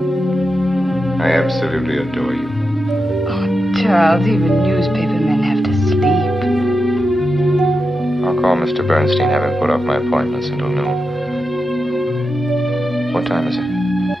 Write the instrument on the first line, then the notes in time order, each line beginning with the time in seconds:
marimba
Already playing: D3 F#4
0.15 F#3
0.33 C#4
0.53 F#3
0.73 C#4
0.92 B2
1.12 C#4
1.31 C#5
1.51 B4
1.71 B3
1.90 C#4
2.11 B3
2.29 C#4
2.49 A2
2.69 D4
2.89 D5
3.09 G4
3.31 G3
3.51 D4
3.70 G3
3.89 D4
4.11 B2
4.30 D4
4.49 D5
4.68 A4
4.88 A3
5.07 D4
5.25 A3
5.46 D4
5.64 G2
5.83 F#4
6.02 F#5
6.22 B4
6.41 B3
6.61 F#4
6.80 B3
7.00 F#4
7.19 D3
7.39 F#4
7.59 F#5
7.80 B4
7.99 B3
8.18 F#4
8.37 B3
8.58 F#4
8.79 G2
8.99 F#4
9.20 F#5
9.40 B4
9.60 B3
9.81 F#4
10.02 B3
10.23 F#4
10.43 D3
10.64 F#4
10.85 F#5
11.06 B4
11.27 B3
11.47 F#4
11.68 B3
11.87 F#4
12.07 B2
12.28 D4
12.48 D5
12.68 B4
12.88 B3
13.09 D4
13.28 B3
13.48 D4
13.68 F#3
13.89 D4
14.08 D5